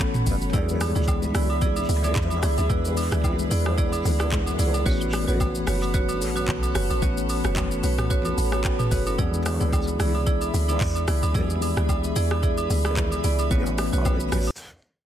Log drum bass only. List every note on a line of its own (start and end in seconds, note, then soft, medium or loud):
0.00 0.24 A1 loud
0.27 0.52 F#1 loud
0.54 0.93 E2 loud
0.96 1.33 D2 loud
1.35 1.86 C#2 medium
1.89 2.14 D2 loud
2.16 2.42 E2 loud
2.43 2.57 C#2 medium
2.58 2.69 D2 medium
2.70 3.10 E2 loud
3.12 3.49 D2 loud
3.51 4.02 E2 loud
4.05 4.56 D2 loud
4.59 4.85 C#2 medium
4.86 5.26 A1 loud
5.28 5.65 A1 medium
5.67 6.23 F#1 medium
6.21 6.47 A1 loud
6.48 6.74 B1 loud
6.75 6.89 F#1 loud
6.90 7.02 A1 medium
7.02 7.42 A1 loud
7.44 7.81 F#1 loud
7.83 8.35 B1 loud
8.38 8.89 A1 loud
8.92 9.17 F#1 medium
9.19 9.58 E2 loud
9.61 9.98 D2 loud
10.00 10.51 C#2 medium
10.54 10.79 D2 loud
10.81 11.06 E2 loud
11.08 11.22 C#2 medium
11.23 11.34 D2 medium
11.35 11.74 E2 loud
11.77 12.14 D2 medium
12.16 12.67 E2 loud
12.70 13.21 D2 loud
13.24 13.50 C#2 loud
13.51 13.91 A1 loud
13.93 14.30 B1 loud
14.32 14.51 A1 medium